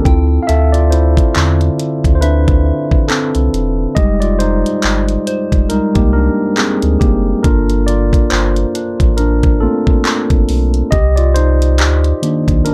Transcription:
0.00 0.26 A4 medium
0.04 0.39 D2 loud
0.04 1.35 C4 medium
0.04 0.92 E4 medium
0.04 0.73 F4 medium
0.04 1.06 G5 medium
0.04 kick loud
0.04 closed hi-hat medium
0.43 0.48 F5 medium
0.47 1.16 D2 loud
0.47 0.73 A4 medium
0.47 0.74 E5 loud
0.47 closed hi-hat medium
0.72 0.91 F4 medium
0.72 0.92 D5 loud
0.72 closed hi-hat soft
0.91 1.35 E4 medium
0.91 2.14 C5 loud
0.91 closed hi-hat medium
1.17 kick loud
1.17 closed hi-hat medium
1.35 1.70 E2 medium
1.35 1.75 D3 medium
1.35 1.75 C4 soft
1.35 1.75 E4 medium
1.35 clap loud
1.35 closed hi-hat medium
1.61 closed hi-hat soft
1.79 closed hi-hat medium
2.04 2.72 D2 loud
2.04 kick medium
2.04 closed hi-hat medium
2.15 2.22 C5 medium
2.21 3.06 D4 medium
2.21 3.05 B4 loud
2.21 3.23 E5 medium
2.21 closed hi-hat medium
2.48 kick loud
2.48 closed hi-hat soft
2.91 kick loud
3.08 3.75 C4 medium
3.08 3.74 A4 medium
3.08 clap loud
3.08 closed hi-hat medium
3.35 3.49 C2 loud
3.35 closed hi-hat medium
3.54 3.87 E1 medium
3.54 closed hi-hat medium
3.95 4.64 F1 loud
3.95 5.23 G3 medium
3.95 5.23 G#3 medium
3.95 4.40 D#4 medium
3.95 4.20 G4 medium
3.95 4.19 D#5 loud
3.95 kick loud
3.95 closed hi-hat medium
4.20 4.39 F4 medium
4.20 4.40 D5 loud
4.20 closed hi-hat soft
4.39 5.67 D#4 medium
4.39 5.74 C5 loud
4.39 closed hi-hat medium
4.66 closed hi-hat medium
4.83 5.18 G1 medium
4.83 clap loud
4.83 closed hi-hat medium
5.09 closed hi-hat soft
5.27 6.28 C5 medium
5.27 closed hi-hat medium
5.52 5.66 F1 medium
5.52 kick medium
5.52 closed hi-hat medium
5.69 5.81 C2 soft
5.69 6.10 G3 medium
5.69 6.10 G#3 soft
5.69 5.95 D#4 medium
5.69 5.93 A#4 medium
5.69 closed hi-hat medium
5.95 6.30 C2 loud
5.95 6.13 A#3 medium
5.95 6.14 G4 medium
5.95 kick medium
5.95 closed hi-hat soft
6.13 6.55 D4 medium
6.13 6.58 A#4 loud
6.56 6.98 C4 medium
6.56 6.97 G#4 medium
6.56 clap loud
6.56 closed hi-hat medium
6.82 6.97 D2 medium
6.82 closed hi-hat medium
6.99 7.35 F#1 medium
6.99 7.42 A#3 medium
6.99 7.41 G4 medium
6.99 kick loud
6.99 closed hi-hat medium
7.43 8.12 G1 loud
7.43 8.05 A#3 medium
7.43 7.85 D4 medium
7.43 7.88 F4 medium
7.43 8.05 A4 medium
7.43 7.84 A#4 loud
7.43 kick loud
7.43 closed hi-hat medium
7.70 closed hi-hat soft
7.87 8.29 F4 medium
7.87 8.32 D5 loud
7.87 closed hi-hat medium
8.13 kick loud
8.13 closed hi-hat medium
8.30 8.65 G1 loud
8.30 9.15 F4 medium
8.30 9.20 C5 medium
8.30 clap loud
8.30 closed hi-hat medium
8.56 closed hi-hat soft
8.75 9.76 D4 medium
8.75 closed hi-hat medium
9.00 9.68 A1 loud
9.00 kick medium
9.00 closed hi-hat medium
9.17 9.59 D4 medium
9.17 9.62 A#4 medium
9.17 closed hi-hat medium
9.43 kick loud
9.43 closed hi-hat soft
9.60 10.01 A3 medium
9.60 10.01 A#3 soft
9.60 10.45 C4 medium
9.60 10.02 F4 medium
9.60 10.44 A4 medium
9.87 kick medium
10.05 clap loud
10.05 closed hi-hat medium
10.30 10.45 G1 medium
10.30 kick loud
10.30 closed hi-hat medium
10.49 10.83 B1 loud
10.49 closed hi-hat medium
10.49 open hi-hat medium
10.74 closed hi-hat soft
10.91 11.81 C2 loud
10.91 11.16 G4 medium
10.91 11.15 D#5 loud
10.91 kick loud
10.91 closed hi-hat medium
11.16 11.35 F4 medium
11.16 11.34 D5 medium
11.16 closed hi-hat soft
11.34 12.63 D#4 medium
11.34 12.69 C5 loud
11.34 closed hi-hat medium
11.62 closed hi-hat medium
11.78 12.13 D2 loud
11.78 12.73 G4 medium
11.78 clap loud
11.78 closed hi-hat medium
12.04 closed hi-hat soft
12.22 12.73 D#3 medium
12.22 12.73 A#3 medium
12.22 12.66 D4 medium
12.22 closed hi-hat medium
12.48 12.62 C2 loud
12.48 kick medium
12.48 closed hi-hat medium
12.65 12.73 G1 soft
12.65 12.73 D4 medium
12.65 12.73 A#4 loud
12.65 closed hi-hat medium

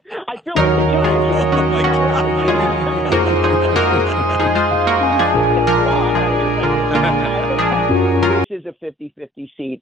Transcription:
0.55 3.08 D#2 medium
0.55 3.08 D#3 medium
0.55 3.09 F#3 medium
0.55 0.82 F#3 medium
0.55 3.09 C#4 medium
0.55 3.07 D#4 medium
0.55 5.31 D#4 medium
0.55 0.82 D#4 loud
0.55 3.08 F#4 medium
0.55 3.09 A#4 medium
0.55 0.82 A#4 loud
0.55 3.08 A#4 medium
0.55 3.08 C#5 medium
1.04 1.17 G#3 medium
1.04 1.17 F4 medium
1.04 1.17 G#4 medium
1.52 1.65 D#3 medium
1.52 1.65 C#4 medium
1.52 1.65 F#4 medium
1.84 2.10 D#3 medium
1.84 2.10 C#4 medium
1.84 2.10 F#4 loud
2.48 2.73 G#3 medium
2.48 2.73 F4 medium
2.48 2.73 G#4 medium
3.10 5.31 F2 medium
3.10 7.86 G#3 medium
3.10 3.25 A#3 loud
3.10 5.30 D#4 medium
3.10 5.31 F4 medium
3.10 3.25 F#4 medium
3.10 8.44 G#4 medium
3.10 5.31 G#4 medium
3.10 3.24 A#4 loud
3.10 5.33 C5 medium
3.10 5.32 C5 medium
3.44 3.57 F3 medium
3.44 3.57 D#4 medium
3.44 3.57 G#4 medium
3.76 4.01 A#3 medium
3.76 4.01 F#4 loud
3.76 4.01 A#4 loud
4.40 4.52 F3 medium
4.40 4.52 D#4 medium
4.40 4.52 G#4 medium
4.55 4.68 G#3 medium
4.55 4.68 F4 medium
4.55 4.68 C5 medium
4.71 5.01 F5 medium
4.87 5.00 A#3 medium
4.87 5.00 F#4 medium
4.87 5.00 A#4 medium
5.03 5.33 G#5 medium
5.19 5.45 F3 medium
5.19 5.45 D4 medium
5.19 5.45 G#4 loud
5.34 7.86 A#1 medium
5.34 7.86 A#2 medium
5.34 7.86 D4 medium
5.34 7.88 D4 medium
5.34 7.86 F4 medium
5.34 7.87 G#4 medium
5.34 7.88 A#4 medium
5.34 7.87 A#4 medium
5.34 5.65 G#5 medium
5.67 5.93 F3 medium
5.67 5.93 D4 medium
5.67 5.93 A#4 loud
6.15 6.28 F3 medium
6.15 6.28 D4 medium
6.15 6.28 G#4 medium
6.63 6.76 D3 medium
6.63 6.76 A#3 medium
6.63 6.76 F4 medium
6.95 7.20 D3 medium
6.95 7.20 A#3 medium
6.95 7.20 F4 loud
7.58 7.84 F3 medium
7.58 7.84 D4 medium
7.58 7.84 G#4 medium
7.89 8.44 F#2 medium
7.89 8.44 F#3 medium
7.89 8.44 C#4 medium
7.89 8.44 F4 medium
7.89 8.44 F#4 medium
7.89 8.44 A#4 medium
8.23 8.35 F#3 loud
8.23 8.35 F4 loud
8.23 8.35 A#4 loud

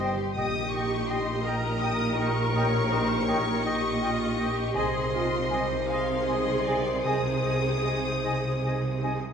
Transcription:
0.00 0.18 G1 medium
0.00 0.18 G2 medium
0.00 0.39 C3 medium
0.00 0.18 D#3 medium
0.00 3.53 G3 medium
0.00 0.39 C4 medium
0.00 0.72 D#4 medium
0.00 0.18 G4 medium
0.00 0.33 G4 medium
0.00 0.18 C5 medium
0.00 0.15 D#5 medium
0.00 0.09 G5 medium
0.00 0.33 C6 medium
0.17 0.36 G4 medium
0.35 4.72 A#1 medium
0.35 2.53 A#2 medium
0.35 4.73 A#2 medium
0.35 4.72 D#3 medium
0.35 1.42 G4 medium
0.35 4.73 G4 medium
0.35 2.51 D#5 medium
0.35 0.54 D#5 medium
0.35 0.44 G5 medium
0.35 0.70 D#6 medium
0.72 1.45 D#4 medium
0.72 0.91 D#5 medium
0.72 0.83 G5 medium
0.72 1.09 C#6 medium
1.09 1.82 A#3 medium
1.09 1.26 D#5 medium
1.09 1.17 G5 medium
1.09 1.46 C6 medium
1.44 2.17 D#4 medium
1.44 3.64 A#4 medium
1.44 1.60 D#5 medium
1.44 1.53 G5 medium
1.44 1.82 A#5 medium
1.80 3.25 A#3 medium
1.80 1.97 D#5 medium
1.80 1.90 G5 medium
1.80 2.18 D#6 medium
2.17 3.63 D#4 medium
2.17 2.35 D#5 medium
2.17 2.27 G5 medium
2.17 4.76 C#6 loud
2.54 4.80 A#2 medium
2.54 2.90 C#5 medium
2.54 2.72 D#5 medium
2.54 2.64 G5 medium
2.88 4.80 C#4 medium
2.88 3.26 C5 medium
2.88 3.08 D#5 medium
2.88 2.99 G5 medium
3.26 4.00 A#3 medium
3.26 3.64 C#5 medium
3.26 3.45 D#5 medium
3.26 3.35 G5 medium
3.62 4.38 D#4 medium
3.62 4.01 G4 medium
3.62 4.74 D#5 medium
3.62 3.82 D#5 medium
3.62 3.73 G5 medium
4.00 4.80 A#3 medium
4.00 4.38 F4 medium
4.00 4.09 G5 medium
4.04 4.20 D#5 medium
4.38 5.13 D#4 medium
4.38 4.77 G4 medium
4.38 4.56 D#5 medium
4.38 4.46 G5 medium
4.74 9.18 C2 loud
4.74 7.03 C3 medium
4.74 9.18 C3 medium
4.74 9.04 D#3 medium
4.74 5.14 G#4 medium
4.74 9.03 C5 medium
4.74 5.87 D#5 medium
4.74 4.83 G#5 medium
4.74 5.88 C6 medium
4.78 4.94 D#5 medium
5.13 5.87 D#4 medium
5.13 5.52 F4 medium
5.13 5.22 G#5 medium
5.18 5.34 D#5 medium
5.50 5.90 G3 medium
5.50 6.26 G#3 medium
5.50 5.70 D#5 medium
5.50 5.59 G#5 medium
5.87 6.64 D#4 medium
5.87 7.04 G#4 medium
5.87 6.27 F5 medium
5.87 5.96 G#5 medium
5.91 6.09 D#5 medium
5.91 7.04 C6 medium
6.25 7.83 G#3 medium
6.25 6.65 D#5 medium
6.25 6.36 G#5 medium
6.32 6.48 D#5 medium
6.65 8.22 D#4 medium
6.65 7.05 D5 medium
6.65 6.84 D#5 medium
6.65 6.75 G#5 medium
7.04 9.33 C3 medium
7.04 9.18 G#4 medium
7.04 9.18 C5 medium
7.04 7.22 D#5 medium
7.04 7.14 G#5 medium
7.04 9.21 D#6 medium
7.45 9.33 C4 medium
7.45 7.62 D#5 medium
7.45 7.55 G#5 medium
7.84 8.63 G#3 medium
7.84 8.00 D#5 medium
7.84 7.94 G#5 medium
8.24 9.02 D#4 medium
8.24 8.41 D#5 medium
8.24 8.33 G#5 medium
8.63 9.33 G#3 medium
8.63 8.81 D#5 medium
8.63 8.72 G#5 medium
9.03 9.33 D#4 medium
9.03 9.20 D#5 medium
9.03 9.12 G#5 medium

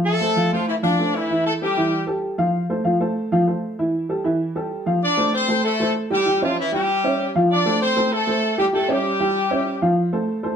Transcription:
0.00 0.15 F3 medium
0.00 0.15 F4 medium
0.00 0.15 F5 medium
0.06 0.49 A3 medium
0.06 0.49 A4 loud
0.20 0.33 A3 medium
0.20 0.33 A4 medium
0.20 0.34 C5 medium
0.36 0.49 F3 medium
0.36 0.49 F4 medium
0.36 0.49 F5 medium
0.52 0.67 F3 medium
0.52 0.78 A3 medium
0.52 0.67 F4 medium
0.52 0.78 A4 medium
0.52 0.78 C5 medium
0.68 0.76 E3 medium
0.68 0.75 E4 medium
0.83 0.96 F3 medium
0.83 1.12 D4 medium
0.83 0.96 F4 medium
0.83 1.13 D5 medium
0.83 0.96 F5 medium
0.99 1.24 A3 medium
0.99 1.25 A4 medium
0.99 1.25 C5 medium
1.15 1.46 E3 medium
1.15 1.46 E4 medium
1.30 1.55 E3 medium
1.30 1.55 E4 medium
1.30 1.56 E5 medium
1.47 1.53 A3 medium
1.47 1.53 A4 medium
1.62 1.74 G3 medium
1.62 2.05 G3 medium
1.62 1.74 G4 medium
1.62 2.05 G4 loud
1.62 1.74 A4 medium
1.77 2.02 E3 medium
1.77 2.02 E4 medium
1.77 2.02 E5 medium
2.07 2.33 G3 medium
2.07 2.33 G4 medium
2.07 2.33 A4 medium
2.38 2.64 F3 medium
2.38 2.64 F4 medium
2.38 2.64 F5 medium
2.70 2.82 A3 medium
2.70 2.82 A4 medium
2.70 2.83 C5 medium
2.84 2.97 F3 medium
2.84 2.97 F4 medium
2.84 2.98 F5 medium
3.00 3.26 A3 medium
3.00 3.26 A4 medium
3.00 3.26 C5 medium
3.32 3.45 F3 loud
3.32 3.45 F4 medium
3.32 3.45 F5 medium
3.47 3.73 A3 medium
3.47 3.73 A4 medium
3.47 3.73 C5 medium
3.79 4.04 E3 medium
3.79 4.04 E4 medium
3.79 4.04 E5 medium
4.09 4.22 G3 medium
4.09 4.22 G4 medium
4.09 4.22 A4 medium
4.24 4.50 E3 medium
4.24 4.50 E4 medium
4.24 4.50 E5 medium
4.55 4.81 G3 medium
4.55 4.81 G4 medium
4.55 4.81 A4 medium
4.86 4.99 F3 medium
4.86 4.99 F4 medium
4.86 4.99 F5 medium
5.03 5.32 D4 medium
5.03 5.32 D5 loud
5.17 5.43 A3 medium
5.17 5.43 A4 medium
5.17 5.43 C5 medium
5.34 5.62 C4 medium
5.34 5.62 C5 loud
5.48 5.74 A3 medium
5.48 5.74 A4 medium
5.48 5.74 C5 medium
5.65 5.93 A3 medium
5.65 5.93 A4 medium
5.80 6.05 A3 medium
5.80 6.05 A4 medium
5.80 6.06 C5 medium
6.10 6.23 G3 loud
6.10 6.40 G3 medium
6.10 6.23 G4 medium
6.10 6.40 G4 loud
6.10 6.23 G5 medium
6.26 6.39 G3 medium
6.26 6.39 G4 medium
6.26 6.39 G5 medium
6.42 6.58 F3 medium
6.42 6.67 C#4 medium
6.42 6.58 F4 medium
6.42 6.67 C#5 medium
6.42 6.67 E5 medium
6.59 6.73 E3 medium
6.59 6.73 E4 loud
6.72 6.98 G3 loud
6.72 7.31 G3 medium
6.72 6.98 G4 loud
6.72 7.31 G4 medium
6.72 6.98 G5 medium
7.04 7.29 C#4 medium
7.04 7.29 C#5 medium
7.04 7.30 E5 medium
7.35 7.60 F3 medium
7.35 7.60 F4 loud
7.35 7.60 F5 medium
7.52 7.80 D4 medium
7.52 7.80 D5 loud
7.66 7.91 A3 medium
7.66 7.91 A4 medium
7.66 7.91 C5 medium
7.82 8.10 C4 medium
7.82 8.10 C5 loud
7.96 8.22 A3 medium
7.96 8.22 A4 medium
7.96 8.22 C5 medium
8.13 8.59 A3 medium
8.13 8.59 A4 loud
8.27 8.52 A3 medium
8.27 8.53 A4 medium
8.27 8.53 C5 medium
8.58 8.71 G3 medium
8.58 8.66 G3 medium
8.58 8.71 G4 medium
8.58 8.66 G4 medium
8.58 8.71 G5 medium
8.73 8.86 G3 medium
8.73 8.89 A3 medium
8.73 8.86 G4 medium
8.73 8.89 A4 medium
8.73 8.86 G5 medium
8.88 9.83 G3 medium
8.88 9.14 C#4 medium
8.88 9.83 G4 medium
8.88 9.14 C#5 medium
8.88 9.14 E5 medium
9.20 9.45 G3 medium
9.20 9.45 G4 loud
9.20 9.45 G5 medium
9.51 9.76 C#4 medium
9.51 9.76 C#5 medium
9.51 9.76 E5 medium
9.82 10.07 F3 loud
9.82 10.07 F4 medium
9.82 10.07 F5 medium
10.13 10.38 A3 medium
10.13 10.38 A4 medium
10.13 10.38 C5 medium
10.43 10.56 A3 medium
10.43 10.56 A4 medium
10.43 10.56 C5 medium

